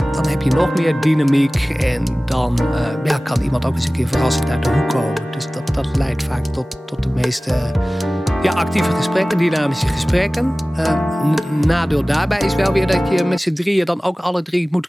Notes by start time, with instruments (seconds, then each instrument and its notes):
0.00 fretless electric bass C2, grand piano D#3 C4 D4 A#4
0.24 closed hi-hat
0.50 grand piano D#3 C4 D4 B4, closed hi-hat
0.59 grand piano C5
0.77 closed hi-hat
1.03 cross-stick, closed hi-hat
1.28 closed hi-hat
1.54 fretless electric bass A#1, kick, closed hi-hat
1.80 kick, closed hi-hat
2.07 closed hi-hat
2.32 closed hi-hat
2.57 grand piano D#3 C4 D4 A#4, closed hi-hat
3.10 cross-stick, closed hi-hat
3.36 fretless electric bass C2, kick, closed hi-hat
3.62 fretless electric bass E2
3.87 closed hi-hat
4.12 fretless electric bass D#2, grand piano D#3 A#3 D4 G4, closed hi-hat
4.38 closed hi-hat
4.64 grand piano D#3 A#3 D4 F#4, closed hi-hat
4.73 grand piano G4
4.91 closed hi-hat
5.17 cross-stick, closed hi-hat
5.42 closed hi-hat
5.67 fretless electric bass D2, kick, closed hi-hat
5.94 kick, closed hi-hat
6.20 closed hi-hat
6.45 closed hi-hat
6.71 muted fretless electric bass stroke, closed hi-hat
6.98 fretless electric bass C2
7.24 cross-stick, closed hi-hat
7.49 fretless electric bass D2, grand piano A4 D5, kick, closed hi-hat
7.75 fretless electric bass F#2, grand piano F4 A#4, kick
8.00 grand piano D4 G4, closed hi-hat
8.26 fretless electric bass F2, grand piano F3 A3 D#4 G4, kick, closed hi-hat
8.52 closed hi-hat
8.78 grand piano F3 A3 D#4 A4, closed hi-hat
9.05 closed hi-hat
9.31 cross-stick, closed hi-hat
9.56 closed hi-hat
9.81 fretless electric bass D#2, kick, closed hi-hat
10.08 kick, closed hi-hat
10.34 closed hi-hat
10.59 closed hi-hat
10.85 grand piano F3 A3 D#4 F4, closed hi-hat
11.38 cross-stick, closed hi-hat
11.63 fretless electric bass F2, kick, closed hi-hat
11.90 fretless electric bass B1
12.14 closed hi-hat
12.40 fretless electric bass A#1, grand piano D3 A#3 C4 A4, closed hi-hat
12.66 closed hi-hat
12.92 grand piano D3 A#3 C4 A4, closed hi-hat
13.18 closed hi-hat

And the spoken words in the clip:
Dan heb je nog meer dynamiek. En dan uh, ja, kan iemand ook eens een keer verrassend uit de hoek komen. Dus dat, dat leidt vaak tot, tot de meeste ja, actieve gesprekken, dynamische gesprekken. Uh, nadeel daarbij is wel weer dat je met z'n drieën dan ook alle drie moet